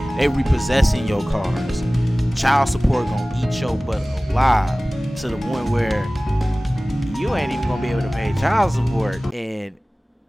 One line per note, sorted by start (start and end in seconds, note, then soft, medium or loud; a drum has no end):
0.00 0.18 D#2 medium
0.00 0.29 F3 medium
0.00 0.29 A#3 medium
0.00 0.29 D#4 medium
0.00 0.29 G#4 medium
0.09 0.21 G#5 medium
0.09 snare soft
0.09 ride medium
0.21 0.34 F5 medium
0.21 kick medium
0.21 snare soft
0.21 hi-hat pedal medium
0.34 0.55 C#2 medium
0.34 0.46 G5 medium
0.34 ride medium
0.45 0.79 F3 medium
0.45 0.79 A#3 medium
0.45 0.79 D#4 medium
0.45 0.79 G#4 medium
0.45 0.58 G#5 medium
0.45 snare loud
0.45 ride medium
0.58 0.70 A#5 loud
0.58 muted upright bass stroke soft
0.58 ride medium
0.70 0.92 G#2 medium
0.70 0.79 G#5 medium
0.70 snare soft
0.70 hi-hat pedal medium
0.79 0.87 G5 medium
0.79 ride medium
0.86 0.95 D#5 medium
0.93 1.28 F3 medium
0.93 1.28 A#3 medium
0.93 1.28 D#4 medium
0.93 1.17 G#4 medium
0.93 1.08 C#5 medium
0.93 ride medium
1.08 1.29 D#3 medium
1.08 1.20 F4 medium
1.08 ride medium
1.19 1.32 G#4 medium
1.19 hi-hat pedal medium
1.30 1.43 C#5 medium
1.30 ride medium
1.44 1.66 B1 medium
1.44 1.66 F3 medium
1.44 1.67 A#3 medium
1.44 1.67 D#4 medium
1.44 1.70 F4 medium
1.44 1.57 C5 medium
1.44 ride medium
1.56 1.64 F5 medium
1.56 snare loud
1.56 ride medium
1.67 2.28 F3 medium
1.67 2.29 A#3 medium
1.67 2.29 D#4 medium
1.67 2.29 G#4 medium
1.67 muted upright bass stroke soft
1.67 kick loud
1.67 hi-hat pedal medium
1.82 1.92 A#2 medium
1.82 snare soft
1.82 ride medium
1.94 2.26 A#1 medium
1.94 ride medium
2.07 ride medium
2.19 kick medium
2.19 hi-hat pedal medium
2.32 2.64 G#2 medium
2.32 ride medium
2.39 2.77 F3 medium
2.39 2.77 A#3 medium
2.39 2.77 D#4 medium
2.39 2.43 E5 medium
2.39 snare loud
2.39 ride medium
2.44 2.77 F4 medium
2.44 2.90 F5 medium
2.56 ride medium
2.68 2.90 A#2 medium
2.68 kick medium
2.68 hi-hat pedal medium
2.80 ride medium
2.92 3.26 F3 medium
2.92 3.26 A#3 medium
2.92 3.26 D#4 medium
2.92 3.27 G#4 medium
2.92 3.18 G#5 loud
2.92 snare medium
3.06 3.17 A#2 medium
3.06 snare medium
3.17 3.42 F5 medium
3.17 hi-hat pedal medium
3.31 3.42 A#1 medium
3.31 high tom medium
3.42 3.66 F2 medium
3.42 3.76 F3 medium
3.42 3.76 A#3 medium
3.42 3.76 D#4 medium
3.42 3.76 G#4 medium
3.42 3.89 D#5 medium
3.42 mid tom medium
3.68 3.91 D#2 medium
3.68 floor tom loud
3.68 hi-hat pedal medium
3.81 floor tom medium
3.92 4.14 C#2 medium
3.92 4.39 D#5 medium
3.92 kick loud
3.92 crash loud
4.05 ride medium
4.17 kick medium
4.17 hi-hat pedal medium
4.29 4.61 G#1 medium
4.29 4.62 D#3 medium
4.29 4.63 G#3 medium
4.29 4.63 C#4 medium
4.29 4.63 F#4 medium
4.29 ride medium
4.41 4.66 F#5 medium
4.41 snare loud
4.41 ride medium
4.55 ride medium
4.66 4.88 B1 medium
4.66 4.91 D#5 medium
4.66 hi-hat pedal medium
4.79 5.12 D#3 medium
4.79 5.12 G#3 medium
4.79 5.12 C#4 medium
4.79 5.12 D#4 medium
4.79 ride medium
4.91 5.12 C#3 medium
4.91 5.38 C#5 medium
4.91 ride medium
5.04 ride medium
5.16 muted upright bass stroke soft
5.16 hi-hat pedal medium
5.28 5.40 F#2 medium
5.28 5.62 D#3 medium
5.28 5.62 G#3 medium
5.28 5.62 C#4 medium
5.28 5.62 D#4 medium
5.28 ride medium
5.41 5.87 G#5 medium
5.41 ride medium
5.53 muted upright bass stroke soft
5.53 snare loud
5.53 ride medium
5.66 5.77 G#1 loud
5.66 hi-hat pedal medium
5.77 6.11 D#3 medium
5.77 6.11 G#3 medium
5.77 6.11 C#4 medium
5.77 6.11 F4 medium
5.77 muted upright bass stroke soft
5.77 ride medium
5.91 6.12 C#2 medium
5.91 6.15 B5 loud
5.91 kick loud
5.91 ride medium
6.04 ride medium
6.16 6.40 G#5 medium
6.16 kick medium
6.16 snare soft
6.16 hi-hat pedal medium
6.26 6.59 G#1 medium
6.26 6.60 D#3 medium
6.26 6.60 G#3 medium
6.26 6.60 C#4 medium
6.26 6.60 F#4 medium
6.26 ride medium
6.41 6.86 F#5 medium
6.41 snare loud
6.41 ride medium
6.54 ride medium
6.65 6.86 B1 medium
6.65 kick medium
6.65 hi-hat pedal medium
6.76 7.10 D#3 medium
6.76 7.10 G#3 medium
6.76 7.10 C#4 medium
6.76 7.10 D#4 medium
6.76 ride medium
6.89 7.10 C#3 medium
6.89 ride medium
7.02 kick medium
7.02 ride medium
7.14 7.27 A#5 medium
7.14 muted upright bass stroke soft
7.14 hi-hat pedal medium
7.26 7.37 F#2 medium
7.26 7.59 D#3 medium
7.26 7.59 G#3 medium
7.26 7.59 C#4 medium
7.26 7.60 F#4 medium
7.26 7.39 G5 medium
7.26 ride medium
7.39 7.74 G#5 loud
7.39 ride medium
7.51 muted upright bass stroke soft
7.51 snare loud
7.51 ride medium
7.62 7.74 C2 loud
7.62 8.13 D3 medium
7.62 8.13 G3 medium
7.62 8.14 C4 medium
7.62 8.13 F4 medium
7.62 kick loud
7.62 crash medium
7.75 7.87 F5 medium
7.75 muted upright bass stroke soft
7.88 8.10 C2 medium
7.88 8.01 E5 medium
8.00 8.12 F5 medium
8.00 ride medium
8.12 8.25 G5 medium
8.12 kick medium
8.12 hi-hat pedal medium
8.25 8.57 G2 medium
8.25 8.58 D3 medium
8.25 8.58 G3 medium
8.25 8.58 C4 medium
8.25 8.59 E4 medium
8.25 8.37 A5 medium
8.25 ride medium
8.37 9.08 A#5 medium
8.37 snare loud
8.37 ride medium
8.50 ride medium
8.62 8.83 A#1 medium
8.62 hi-hat pedal medium
8.73 9.07 D3 medium
8.73 9.07 G3 medium
8.73 9.07 C4 medium
8.73 9.07 G4 medium
8.73 ride medium
8.87 9.08 C3 medium
8.87 ride medium
9.00 snare soft
9.00 ride medium
9.12 muted upright bass stroke soft
9.12 hi-hat pedal medium
9.24 9.31 F2 medium
9.24 9.31 D3 loud
9.24 9.31 G3 medium
9.24 9.31 C4 medium
9.24 9.31 F4 loud
9.24 ride medium